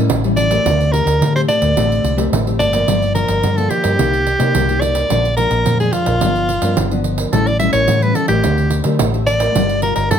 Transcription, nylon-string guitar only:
0.00 0.18 G3 medium
0.00 0.18 C#4 medium
0.00 0.19 E4 medium
0.09 0.62 E3 medium
0.24 0.47 G3 medium
0.24 0.47 C#4 medium
0.24 0.47 E4 medium
0.50 1.02 A3 medium
0.50 0.92 C4 medium
0.50 0.92 G4 medium
0.65 1.18 D3 medium
0.93 1.30 C4 medium
0.93 1.30 G4 medium
1.21 1.73 A2 medium
1.35 1.72 A3 medium
1.35 1.72 C4 medium
1.35 1.72 G4 medium
1.76 2.29 D3 soft
1.76 2.13 A3 soft
1.76 2.14 C4 medium
1.76 2.14 G4 medium
2.16 2.41 A3 medium
2.16 2.41 C4 medium
2.16 2.41 G4 medium
2.32 2.85 A2 medium
2.46 2.69 A3 medium
2.46 2.70 C4 medium
2.46 2.70 G4 medium
2.72 3.10 F3 medium
2.72 3.10 A#3 medium
2.72 3.11 D4 medium
2.87 3.40 G2 medium
3.14 3.52 F3 medium
3.14 3.52 A#3 soft
3.14 3.52 D4 medium
3.43 3.96 D3 medium
3.57 3.94 F3 medium
3.57 3.94 A#3 medium
3.57 3.95 D4 medium
3.98 4.51 C3 soft
3.98 4.25 A#3 medium
3.98 4.25 D#4 medium
3.98 4.25 G4 medium
4.39 4.63 A#3 medium
4.39 4.63 D#4 medium
4.39 4.63 G4 medium
4.54 5.07 G2 medium
4.68 5.06 A#3 medium
4.68 5.06 D#4 medium
4.68 5.06 G4 medium
5.09 5.63 A#2 medium
5.09 5.26 F3 medium
5.09 5.26 G#3 medium
5.09 5.27 D4 medium
5.37 5.75 F3 soft
5.37 5.75 G#3 soft
5.37 5.75 D4 medium
5.66 6.18 F2 medium
5.80 6.17 F3 medium
5.80 6.17 G#3 medium
5.80 6.17 D4 medium
6.21 6.74 G2 medium
6.21 6.47 F3 medium
6.21 6.48 B3 medium
6.21 6.48 D4 medium
6.62 6.86 F3 medium
6.62 6.86 B3 medium
6.62 6.86 D4 medium
6.77 7.30 D3 medium
6.91 7.28 F3 soft
6.91 7.28 B3 medium
6.91 7.29 D4 medium
7.32 7.85 A2 medium
7.32 7.49 G3 medium
7.32 7.49 C#4 medium
7.32 7.49 E4 medium
7.59 7.97 G3 medium
7.59 7.97 C#4 medium
7.59 7.97 E4 medium
7.88 8.41 E3 medium
8.02 8.26 G3 medium
8.02 8.26 C#4 medium
8.02 8.26 E4 medium
8.29 8.81 A3 medium
8.29 8.81 C4 medium
8.29 8.81 G4 medium
8.44 8.97 D3 medium
8.84 9.08 A3 medium
8.84 9.09 C4 medium
8.84 9.09 G4 medium
8.99 9.52 A2 medium
9.14 9.51 A3 medium
9.14 9.51 C4 medium
9.14 9.51 G4 medium
9.55 10.08 G3 medium
9.55 9.78 D4 medium
9.55 9.78 F4 medium
9.55 9.79 A#4 medium
9.82 10.09 D4 soft
9.82 10.09 F4 medium
9.82 10.09 A#4 medium
10.10 10.19 D3 medium

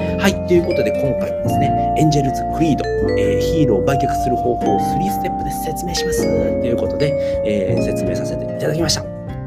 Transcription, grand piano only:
0.00 1.43 F2 soft
0.00 1.44 C3 soft
0.00 1.45 G3 soft
0.00 1.44 C4 soft
0.00 1.45 D#4 soft
0.00 1.45 A4 soft
1.44 3.03 A#2 soft
1.44 3.03 F3 soft
1.44 3.03 C4 soft
1.44 3.03 D4 soft
1.44 3.03 A4 soft
3.01 4.60 G2 soft
3.01 4.60 G3 soft
3.01 4.61 B3 soft
3.01 4.62 F4 soft
3.06 4.62 A4 soft
4.61 6.17 C3 soft
4.61 6.17 G3 soft
4.61 6.17 D4 soft
4.61 6.17 D#4 soft
4.61 6.18 A#4 soft
6.18 7.74 F2 soft
6.18 7.70 F3 soft
6.18 7.74 A3 soft
6.18 7.74 C#4 soft
6.18 7.74 D#4 soft
6.18 7.74 G#4 soft
7.68 9.07 A#2 soft
7.68 9.02 F3 soft
7.74 9.07 G#3 soft
7.74 9.07 C#4 soft
7.79 9.07 G#4 soft

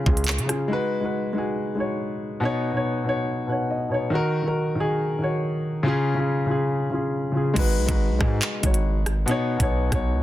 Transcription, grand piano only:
0.00 0.04 C#3 loud
0.00 0.44 C#3 medium
0.00 0.06 C#4 loud
0.00 0.07 F4 loud
0.00 0.09 G#4 loud
0.06 0.45 C#4 medium
0.06 0.46 F4 medium
0.06 0.47 G#4 medium
0.46 0.67 C#3 medium
0.46 0.68 C#4 medium
0.46 0.69 F4 medium
0.51 0.70 G#4 medium
0.68 0.99 G#3 loud
0.68 1.00 D#4 loud
0.68 1.01 F#4 loud
0.73 1.01 B4 loud
1.00 1.31 G#3 medium
1.00 1.32 D#4 medium
1.00 1.33 F#4 medium
1.05 1.34 B4 medium
1.33 1.73 G#3 medium
1.33 1.74 D#4 medium
1.33 1.75 F#4 medium
1.38 1.76 G#4 medium
1.75 2.36 G#3 medium
1.75 2.37 D#4 medium
1.75 2.37 F#4 medium
1.80 2.38 C#5 medium
2.40 2.70 B2 loud
2.40 2.72 B3 loud
2.40 2.72 D#4 loud
2.45 2.73 C#5 loud
2.72 3.02 B2 medium
2.72 3.03 B3 medium
2.72 3.04 D#4 medium
2.77 3.05 C#5 loud
3.04 3.45 B2 medium
3.04 3.45 B3 medium
3.04 3.46 D#4 medium
3.09 3.47 C#5 loud
3.47 3.88 B2 medium
3.47 3.88 B3 medium
3.47 3.89 D#4 medium
3.47 3.69 F#5 medium
3.52 3.90 C#5 medium
3.70 3.90 D#5 medium
3.89 4.10 B2 medium
3.89 4.11 B3 medium
3.89 4.10 D#4 medium
3.89 3.93 C#5 medium
3.94 4.13 C#5 medium
4.10 4.41 D#3 loud
4.10 4.42 D#4 loud
4.10 4.43 F#4 loud
4.15 4.44 A#4 loud
4.43 4.74 D#3 medium
4.43 4.75 D#4 medium
4.43 4.75 F#4 medium
4.48 4.76 A#4 loud
4.75 5.16 D#3 medium
4.75 5.17 D#4 medium
4.75 5.18 F#4 medium
4.80 5.19 G#4 loud
5.19 5.79 D#3 medium
5.19 5.80 D#4 medium
5.19 5.81 F#4 medium
5.24 5.81 C#5 medium
5.83 6.13 C#3 loud
5.83 6.14 C#4 loud
5.83 6.15 F4 loud
5.88 6.16 G#4 loud
6.14 6.45 C#3 loud
6.14 6.46 C#4 medium
6.14 6.47 F4 medium
6.19 6.48 G#4 medium
6.46 6.87 C#3 medium
6.46 6.88 C#4 medium
6.46 6.89 F4 medium
6.51 6.90 G#4 loud
6.90 7.30 C#3 medium
6.90 7.31 C#4 medium
6.90 7.32 F4 medium
6.95 7.33 G#4 medium
7.32 7.53 C#3 medium
7.32 7.54 C#4 medium
7.32 7.55 F4 medium
7.37 7.56 G#4 medium
7.54 7.85 G#3 loud
7.54 7.85 D#4 loud
7.54 7.86 F#4 loud
7.59 7.87 B4 loud
7.86 8.17 G#3 medium
7.86 8.18 D#4 medium
7.86 8.19 F#4 medium
7.91 8.19 B4 loud
8.19 8.59 G#3 medium
8.19 8.60 D#4 medium
8.19 8.61 F#4 medium
8.24 8.62 G#4 loud
8.61 9.21 G#3 medium
8.61 9.22 D#4 medium
8.61 9.23 F#4 medium
8.66 9.24 C#5 medium
9.26 9.56 B2 loud
9.26 9.57 B3 loud
9.26 9.58 D#4 loud
9.31 9.59 C#5 loud
9.57 9.88 B2 medium
9.57 9.89 B3 medium
9.57 9.90 D#4 medium
9.63 9.91 C#5 loud
9.89 10.23 B2 medium
9.89 10.23 B3 medium
9.89 10.23 D#4 medium
9.95 10.23 C#5 loud

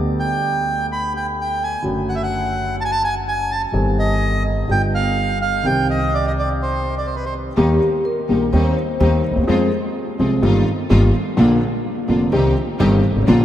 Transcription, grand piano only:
0.00 1.75 D2 soft
0.00 1.75 D3 soft
0.00 1.75 G3 soft
0.00 1.75 B3 soft
0.00 1.76 G4 soft
1.82 3.64 F#2 soft
1.82 3.64 D3 soft
1.82 3.64 F#3 soft
1.82 3.65 A3 soft
1.82 3.65 F#4 soft
3.72 4.65 G1 soft
3.72 4.65 G2 soft
3.72 4.64 D#3 soft
3.72 4.64 G3 soft
3.72 4.65 C4 soft
3.72 4.66 G4 soft
4.68 5.61 G1 soft
4.68 5.60 G2 soft
4.68 5.59 D3 soft
4.68 5.60 G3 soft
4.68 5.61 B3 soft
4.72 5.62 F4 soft
5.63 7.48 C2 medium
5.63 7.48 C3 soft
5.63 7.47 D#3 soft
5.63 7.48 G3 soft
5.63 7.48 C4 soft
5.63 7.49 G4 soft
7.57 7.78 D#2 medium
7.57 7.78 D#3 medium
7.57 7.78 G3 medium
7.57 7.78 A#3 medium
7.57 7.78 G4 medium
8.29 8.49 A#1 soft
8.29 8.49 A#2 soft
8.29 8.49 D#3 soft
8.29 8.49 G3 soft
8.29 8.49 A#3 soft
8.29 8.49 G4 soft
8.53 8.73 D#2 medium
8.53 8.73 D#3 medium
8.53 8.73 G3 medium
8.53 8.73 C4 soft
8.53 8.73 G4 medium
9.00 9.21 D#2 medium
9.00 9.21 D#3 medium
9.00 9.21 G3 medium
9.00 9.21 C4 medium
9.00 9.21 G4 medium
9.30 9.36 D2 soft
9.36 9.42 D#2 medium
9.42 9.48 E2 medium
9.48 9.68 F2 medium
9.48 9.68 F3 medium
9.48 9.68 G#3 medium
9.48 9.68 C4 medium
9.48 9.68 G#4 medium
10.19 10.39 C2 soft
10.19 10.39 C3 medium
10.19 10.39 F3 soft
10.19 10.39 G#3 soft
10.19 10.39 C4 soft
10.19 10.39 G#4 soft
10.42 10.63 G1 medium
10.42 10.63 G2 medium
10.42 10.63 D#3 medium
10.42 10.63 G3 soft
10.42 10.63 A#3 soft
10.42 10.63 F4 medium
10.90 11.10 G1 medium
10.90 11.10 G2 medium
10.90 11.10 D#3 medium
10.90 11.10 G3 medium
10.90 11.10 A#3 medium
10.90 11.11 F4 medium
11.37 11.57 A#1 medium
11.37 11.57 A#2 medium
11.37 11.57 D3 medium
11.37 11.57 F3 medium
11.37 11.57 A#3 medium
11.37 11.57 F4 medium
12.08 12.29 F1 medium
12.08 12.28 F2 soft
12.08 12.28 D3 soft
12.08 12.29 F3 soft
12.08 12.28 A#3 soft
12.08 12.29 F4 soft
12.32 12.52 C2 medium
12.32 12.53 C3 medium
12.32 12.52 D#3 medium
12.32 12.53 G3 medium
12.32 12.53 C4 medium
12.32 12.53 G4 medium
12.80 13.00 G1 medium
12.80 13.00 G2 medium
12.80 13.00 D#3 medium
12.80 13.00 G3 medium
12.80 13.00 C4 medium
12.80 13.00 G4 medium
13.10 13.16 G1 soft
13.16 13.22 G#1 medium
13.22 13.28 A1 medium
13.28 13.45 A#1 medium
13.28 13.45 A#2 medium
13.28 13.45 D3 medium
13.28 13.45 F3 medium
13.28 13.45 A#3 medium
13.28 13.45 F4 medium

